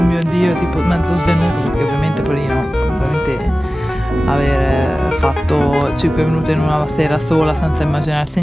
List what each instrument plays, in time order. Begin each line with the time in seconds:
Already playing: trumpet E4, alto saxophone G4
0.01 upright bass B1
0.16 muted upright bass stroke
0.25 upright bass A1, trumpet D#4
0.40 grand piano A3 C4 C#4 F4 A4
0.50 upright bass C#2
0.55 alto saxophone G4
0.75 upright bass D2, trumpet D4, alto saxophone A4
0.92 alto saxophone F#4
1.00 upright bass E2, alto saxophone F#4
1.18 alto saxophone A4
1.25 upright bass F#2, alto saxophone A4
1.41 alto saxophone G#4
1.49 upright bass A2, alto saxophone F#4
1.64 grand piano G#3 A#3 C#4 E4 G#4, trumpet E4, alto saxophone F#4
1.74 upright bass A#2, trumpet C#4, alto saxophone A#4
1.89 alto saxophone G#4
1.98 upright bass G#2
2.13 grand piano E3 A#3 C#4 D#4 G4
2.23 upright bass D#2, trumpet E4
2.48 upright bass C#2, alto saxophone G4
2.63 muted upright bass stroke
2.73 upright bass B1, trumpet D#4, alto saxophone A#4
2.90 alto saxophone F#4
2.97 upright bass A#1, alto saxophone F#4
3.11 alto saxophone A#4, muted upright bass stroke
3.21 upright bass G#1
3.39 alto saxophone G#4
3.46 upright bass C#2, alto saxophone F#4
3.63 alto saxophone F#4
3.70 upright bass B1, trumpet F#4
3.75 alto saxophone A4
3.79 upright bass A1
3.87 upright bass F#1, alto saxophone F#4
3.95 upright bass A1
4.10 grand piano D#3 A3 B3 C4 F#4
4.20 upright bass G1
4.44 upright bass B1, alto saxophone F#4
4.68 upright bass E2, grand piano E3 G#3 B3 D#4 F#4, trumpet D#4, alto saxophone G#4
4.85 alto saxophone F#4
4.94 upright bass C#2
4.98 alto saxophone F#4
5.11 alto saxophone A#4
5.18 upright bass D#2
5.23 alto saxophone A#4
5.36 alto saxophone G#4
5.43 upright bass E2
5.48 alto saxophone E4
5.58 grand piano G#3 A#3 B3 D#4 F4, alto saxophone F#4
5.67 upright bass C#3, trumpet B3
5.73 alto saxophone G#4
5.87 alto saxophone D#4
5.92 upright bass B2
6.06 grand piano G#3 B3 D#4 F4 A#4
6.16 upright bass A#2
6.41 upright bass F2, alto saxophone D#4
6.55 grand piano G#3 A#3 C#4 D#4 G#4, alto saxophone F4
6.66 upright bass C#2, trumpet C#4, alto saxophone F#4
6.83 alto saxophone G#4
6.90 upright bass C2
7.05 alto saxophone G#4
7.15 upright bass A#1
7.31 alto saxophone A#4
7.39 upright bass C#2, alto saxophone G#4
7.56 alto saxophone F4
7.64 upright bass D#2, trumpet B3, alto saxophone F#4
7.82 alto saxophone D#4
7.89 upright bass F#2, alto saxophone F4